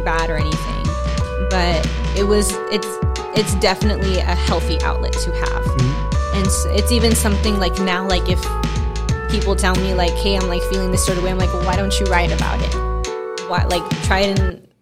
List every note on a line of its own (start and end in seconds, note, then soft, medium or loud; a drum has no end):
0.00 0.82 F#1 loud
0.00 1.49 A4 loud
0.00 1.20 B4 medium
0.19 closed hi-hat medium
0.39 0.93 C#5 loud
0.39 kick medium
0.52 snare loud
0.52 closed hi-hat medium
0.85 1.15 B1 medium
0.85 3.34 D5 medium
0.85 kick medium
0.85 open hi-hat medium
1.06 snare soft
1.18 2.19 B1 medium
1.18 3.94 B4 loud
1.18 kick loud
1.18 closed hi-hat medium
1.51 closed hi-hat medium
1.71 snare soft
1.83 snare loud
1.83 closed hi-hat medium
2.04 snare medium
2.17 2.47 A1 medium
2.17 5.44 F#4 medium
2.17 closed hi-hat medium
2.49 3.24 A4 loud
2.49 closed hi-hat medium
2.83 closed hi-hat medium
3.02 kick medium
3.16 3.90 G#4 medium
3.16 closed hi-hat medium
3.36 snare loud
3.48 kick medium
3.48 closed hi-hat medium
3.68 closed hi-hat soft
3.81 4.82 C#2 medium
3.81 6.77 A4 loud
3.81 kick loud
3.81 closed hi-hat medium
4.02 snare soft
4.14 closed hi-hat medium
4.47 5.15 B4 loud
4.47 snare loud
4.47 closed hi-hat medium
4.80 5.15 B1 medium
4.80 closed hi-hat medium
5.13 6.10 G#1 loud
5.13 6.46 B4 loud
5.13 closed hi-hat medium
5.46 closed hi-hat medium
5.66 6.20 C#5 medium
5.66 kick medium
5.79 snare loud
5.79 closed hi-hat medium
6.12 6.42 C#2 medium
6.12 8.60 D5 medium
6.12 kick medium
6.12 open hi-hat medium
6.33 snare soft
6.45 7.45 D2 loud
6.45 9.20 B4 medium
6.45 kick loud
6.45 closed hi-hat medium
6.78 closed hi-hat medium
6.99 snare soft
7.11 snare loud
7.11 closed hi-hat medium
7.32 snare medium
7.44 7.74 A1 medium
7.44 10.71 F#4 medium
7.44 closed hi-hat medium
7.77 8.51 A4 loud
7.77 closed hi-hat medium
8.10 9.06 A1 medium
8.10 closed hi-hat medium
8.30 kick medium
8.43 9.16 G#4 medium
8.43 closed hi-hat medium
8.63 snare loud
8.76 kick medium
8.76 closed hi-hat medium
8.96 closed hi-hat soft
9.09 10.10 B1 loud
9.09 12.03 A4 loud
9.09 kick loud
9.09 closed hi-hat medium
9.09 low conga medium
9.29 snare soft
9.42 closed hi-hat medium
9.74 10.42 B4 medium
9.74 snare loud
9.74 closed hi-hat medium
9.74 shaker medium
10.08 10.43 A1 medium
10.08 closed hi-hat medium
10.38 11.38 F#1 loud
10.38 10.95 C#5 medium
10.38 closed hi-hat medium
10.43 11.74 B4 loud
10.74 closed hi-hat medium
10.94 11.48 C#5 medium
10.94 kick medium
11.07 snare loud
11.07 closed hi-hat medium
11.07 shaker medium
11.40 11.70 B1 medium
11.40 13.88 D5 medium
11.40 kick medium
11.40 open hi-hat medium
11.40 low conga medium
11.61 snare soft
11.73 12.74 B1 loud
11.73 14.48 B4 loud
11.73 kick loud
11.73 closed hi-hat medium
11.73 low conga medium
12.06 closed hi-hat medium
12.27 snare soft
12.39 snare loud
12.39 closed hi-hat medium
12.39 shaker medium
12.59 snare medium
12.72 13.02 A1 medium
12.72 14.50 F#4 medium
12.72 closed hi-hat medium
13.04 13.80 A4 medium
13.04 closed hi-hat medium
13.38 closed hi-hat medium
13.57 kick medium
13.71 14.45 G#4 medium
13.71 closed hi-hat medium
13.71 shaker medium
13.91 snare loud
14.04 kick medium
14.04 closed hi-hat medium
14.23 closed hi-hat soft
14.36 14.50 C#2 loud
14.36 14.50 A4 loud
14.36 kick loud
14.36 closed hi-hat medium
14.36 low conga medium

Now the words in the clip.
bad or anything, but it was it's it's definitely a healthy outlet to have. And so it's even something like now like if people tell me like hey, I'm like feeling this sort of way, I'm like, "Well, why don't you write about it?" why, like try and